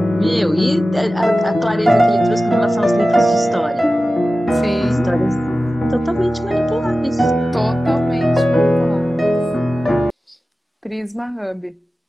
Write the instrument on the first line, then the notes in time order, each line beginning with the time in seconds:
grand piano
Already playing: G#2 E3 F#3 E4 B4
0.24 E3
0.58 F#3
1.23 G#3 E5
1.55 E3
1.86 A#2 D5 E5 F5
2.00 F5
2.20 F3
2.51 A#3 E5
2.83 F3 D5
3.00 E5
3.13 A#3 D5 F5
3.79 E5
3.83 D4
4.16 F3
4.47 D#2 B4 D#5
4.81 B2
5.14 D#3
5.48 B2
5.81 D#2
6.15 A#2
6.50 D#3 D#5
6.84 A#2
7.19 E2 B4 F#5
7.53 B2
7.86 E3 E5
8.21 B2 D#5
8.36 C#5
8.53 E3 G#4 B4
9.19 G#3 D#5
9.54 B2
9.85 D2 F4 D5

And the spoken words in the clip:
Meu, e a, a, clareza que ele trouxe com relação aos livros de história? Sim. Histórias totalmente manipuláveis. Totalmente manipuláveis. Prisma Hub.